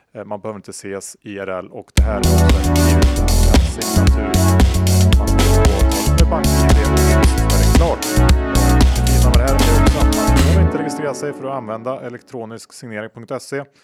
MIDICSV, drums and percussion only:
0, 0, Header, 1, 2, 480
1, 0, Start_track
1, 0, Tempo, 526316
1, 1798, Time_signature, 4, 2, 24, 8
1, 11644, End_track
2, 0, Start_track
2, 0, Title_t, "Drums"
2, 1798, Note_on_c, 9, 42, 82
2, 1802, Note_on_c, 9, 36, 125
2, 1889, Note_off_c, 9, 42, 0
2, 1893, Note_off_c, 9, 36, 0
2, 2038, Note_on_c, 9, 46, 104
2, 2130, Note_off_c, 9, 46, 0
2, 2171, Note_on_c, 9, 42, 53
2, 2262, Note_off_c, 9, 42, 0
2, 2275, Note_on_c, 9, 38, 121
2, 2275, Note_on_c, 9, 42, 81
2, 2279, Note_on_c, 9, 36, 127
2, 2366, Note_off_c, 9, 38, 0
2, 2366, Note_off_c, 9, 42, 0
2, 2370, Note_off_c, 9, 36, 0
2, 2406, Note_on_c, 9, 42, 64
2, 2497, Note_off_c, 9, 42, 0
2, 2514, Note_on_c, 9, 46, 111
2, 2605, Note_off_c, 9, 46, 0
2, 2643, Note_on_c, 9, 42, 66
2, 2734, Note_off_c, 9, 42, 0
2, 2755, Note_on_c, 9, 38, 59
2, 2757, Note_on_c, 9, 42, 86
2, 2760, Note_on_c, 9, 36, 113
2, 2846, Note_off_c, 9, 38, 0
2, 2848, Note_off_c, 9, 42, 0
2, 2851, Note_off_c, 9, 36, 0
2, 2883, Note_on_c, 9, 42, 54
2, 2974, Note_off_c, 9, 42, 0
2, 2993, Note_on_c, 9, 46, 106
2, 3084, Note_off_c, 9, 46, 0
2, 3129, Note_on_c, 9, 46, 75
2, 3220, Note_off_c, 9, 46, 0
2, 3229, Note_on_c, 9, 38, 111
2, 3236, Note_on_c, 9, 42, 88
2, 3245, Note_on_c, 9, 36, 109
2, 3321, Note_off_c, 9, 38, 0
2, 3327, Note_off_c, 9, 42, 0
2, 3336, Note_off_c, 9, 36, 0
2, 3480, Note_on_c, 9, 46, 117
2, 3572, Note_off_c, 9, 46, 0
2, 3610, Note_on_c, 9, 42, 58
2, 3701, Note_off_c, 9, 42, 0
2, 3713, Note_on_c, 9, 36, 127
2, 3715, Note_on_c, 9, 42, 76
2, 3804, Note_off_c, 9, 36, 0
2, 3807, Note_off_c, 9, 42, 0
2, 3958, Note_on_c, 9, 46, 117
2, 4049, Note_off_c, 9, 46, 0
2, 4089, Note_on_c, 9, 42, 56
2, 4180, Note_off_c, 9, 42, 0
2, 4193, Note_on_c, 9, 38, 120
2, 4196, Note_on_c, 9, 42, 86
2, 4203, Note_on_c, 9, 36, 126
2, 4284, Note_off_c, 9, 38, 0
2, 4287, Note_off_c, 9, 42, 0
2, 4295, Note_off_c, 9, 36, 0
2, 4324, Note_on_c, 9, 42, 63
2, 4415, Note_off_c, 9, 42, 0
2, 4440, Note_on_c, 9, 46, 114
2, 4531, Note_off_c, 9, 46, 0
2, 4567, Note_on_c, 9, 42, 73
2, 4658, Note_off_c, 9, 42, 0
2, 4675, Note_on_c, 9, 36, 109
2, 4678, Note_on_c, 9, 42, 95
2, 4766, Note_off_c, 9, 36, 0
2, 4769, Note_off_c, 9, 42, 0
2, 4810, Note_on_c, 9, 42, 54
2, 4901, Note_off_c, 9, 42, 0
2, 4915, Note_on_c, 9, 38, 70
2, 4919, Note_on_c, 9, 46, 108
2, 5006, Note_off_c, 9, 38, 0
2, 5010, Note_off_c, 9, 46, 0
2, 5051, Note_on_c, 9, 42, 60
2, 5142, Note_off_c, 9, 42, 0
2, 5151, Note_on_c, 9, 46, 79
2, 5152, Note_on_c, 9, 38, 110
2, 5153, Note_on_c, 9, 36, 127
2, 5242, Note_off_c, 9, 46, 0
2, 5244, Note_off_c, 9, 36, 0
2, 5244, Note_off_c, 9, 38, 0
2, 5282, Note_on_c, 9, 42, 55
2, 5297, Note_on_c, 9, 36, 61
2, 5374, Note_off_c, 9, 42, 0
2, 5388, Note_off_c, 9, 36, 0
2, 5395, Note_on_c, 9, 46, 113
2, 5486, Note_off_c, 9, 46, 0
2, 5529, Note_on_c, 9, 42, 60
2, 5620, Note_off_c, 9, 42, 0
2, 5638, Note_on_c, 9, 42, 75
2, 5651, Note_on_c, 9, 36, 125
2, 5729, Note_off_c, 9, 42, 0
2, 5742, Note_off_c, 9, 36, 0
2, 5875, Note_on_c, 9, 46, 115
2, 5966, Note_off_c, 9, 46, 0
2, 6017, Note_on_c, 9, 42, 56
2, 6103, Note_off_c, 9, 42, 0
2, 6103, Note_on_c, 9, 42, 78
2, 6112, Note_on_c, 9, 38, 114
2, 6123, Note_on_c, 9, 36, 127
2, 6194, Note_off_c, 9, 42, 0
2, 6203, Note_off_c, 9, 38, 0
2, 6214, Note_off_c, 9, 36, 0
2, 6244, Note_on_c, 9, 42, 72
2, 6335, Note_off_c, 9, 42, 0
2, 6356, Note_on_c, 9, 46, 118
2, 6448, Note_off_c, 9, 46, 0
2, 6484, Note_on_c, 9, 42, 60
2, 6576, Note_off_c, 9, 42, 0
2, 6591, Note_on_c, 9, 38, 67
2, 6601, Note_on_c, 9, 42, 94
2, 6602, Note_on_c, 9, 36, 113
2, 6682, Note_off_c, 9, 38, 0
2, 6692, Note_off_c, 9, 42, 0
2, 6693, Note_off_c, 9, 36, 0
2, 6727, Note_on_c, 9, 42, 52
2, 6818, Note_off_c, 9, 42, 0
2, 6838, Note_on_c, 9, 46, 126
2, 6930, Note_off_c, 9, 46, 0
2, 6960, Note_on_c, 9, 46, 85
2, 7052, Note_off_c, 9, 46, 0
2, 7067, Note_on_c, 9, 38, 127
2, 7069, Note_on_c, 9, 42, 83
2, 7077, Note_on_c, 9, 36, 116
2, 7158, Note_off_c, 9, 38, 0
2, 7160, Note_off_c, 9, 42, 0
2, 7168, Note_off_c, 9, 36, 0
2, 7319, Note_on_c, 9, 46, 110
2, 7410, Note_off_c, 9, 46, 0
2, 7444, Note_on_c, 9, 42, 51
2, 7536, Note_off_c, 9, 42, 0
2, 7561, Note_on_c, 9, 42, 89
2, 7564, Note_on_c, 9, 36, 124
2, 7652, Note_off_c, 9, 42, 0
2, 7655, Note_off_c, 9, 36, 0
2, 7800, Note_on_c, 9, 46, 120
2, 7891, Note_off_c, 9, 46, 0
2, 7929, Note_on_c, 9, 42, 59
2, 8020, Note_off_c, 9, 42, 0
2, 8032, Note_on_c, 9, 38, 117
2, 8035, Note_on_c, 9, 42, 79
2, 8042, Note_on_c, 9, 36, 122
2, 8123, Note_off_c, 9, 38, 0
2, 8126, Note_off_c, 9, 42, 0
2, 8133, Note_off_c, 9, 36, 0
2, 8168, Note_on_c, 9, 42, 69
2, 8259, Note_off_c, 9, 42, 0
2, 8270, Note_on_c, 9, 46, 120
2, 8361, Note_off_c, 9, 46, 0
2, 8406, Note_on_c, 9, 42, 64
2, 8497, Note_off_c, 9, 42, 0
2, 8517, Note_on_c, 9, 42, 95
2, 8522, Note_on_c, 9, 36, 122
2, 8608, Note_off_c, 9, 42, 0
2, 8613, Note_off_c, 9, 36, 0
2, 8642, Note_on_c, 9, 42, 57
2, 8733, Note_off_c, 9, 42, 0
2, 8747, Note_on_c, 9, 46, 112
2, 8758, Note_on_c, 9, 38, 65
2, 8838, Note_off_c, 9, 46, 0
2, 8849, Note_off_c, 9, 38, 0
2, 8892, Note_on_c, 9, 42, 53
2, 8984, Note_off_c, 9, 42, 0
2, 8998, Note_on_c, 9, 38, 97
2, 9003, Note_on_c, 9, 36, 122
2, 9008, Note_on_c, 9, 46, 64
2, 9090, Note_off_c, 9, 38, 0
2, 9094, Note_off_c, 9, 36, 0
2, 9099, Note_off_c, 9, 46, 0
2, 9122, Note_on_c, 9, 42, 59
2, 9133, Note_on_c, 9, 36, 63
2, 9213, Note_off_c, 9, 42, 0
2, 9225, Note_off_c, 9, 36, 0
2, 9235, Note_on_c, 9, 46, 116
2, 9326, Note_off_c, 9, 46, 0
2, 9368, Note_on_c, 9, 42, 50
2, 9460, Note_off_c, 9, 42, 0
2, 9477, Note_on_c, 9, 38, 106
2, 9477, Note_on_c, 9, 53, 89
2, 9568, Note_off_c, 9, 38, 0
2, 9568, Note_off_c, 9, 53, 0
2, 11644, End_track
0, 0, End_of_file